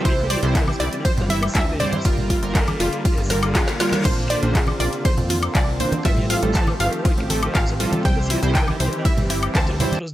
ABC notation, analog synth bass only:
X:1
M:4/4
L:1/16
Q:1/4=120
K:Cmix
V:1 name="Analog synth bass" clef=bass
C,,3 C,,3 C,, z2 G,,,3 D,,3 z | G,,,3 G,,,3 F,,, z2 G,,,3 G,, z3 | B,,,3 B,,,3 B,,, z2 F,,3 C,,3 z | A,,,3 A,,,3 G,,, z2 A,,,3 A,,,3 z |
C,,3 C,,3 C,, z2 G,,,3 D,,3 z |]